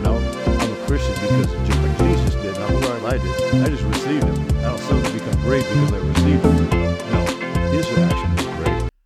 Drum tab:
HH |x-x-x-x-x-x-x-xx|x-x-x-x-x-x-x-xx|x-x-xxx-x-x-x-ox|x-x-x-x-x-x-x-xx|
CP |----x-------x---|----x-------x---|----x-------x---|----x-------x---|
SD |----o-------o---|----o-------o---|----o-------o---|----o-------o---|
BD |o--o--o---o-----|o--o--o---o---o-|o--o--o---o-----|o--o--o---o---o-|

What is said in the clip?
No, I'm a Christian because of what Jesus did, not what I did. I just received Him. I don't suddenly become great because I received Him. No, His action is great.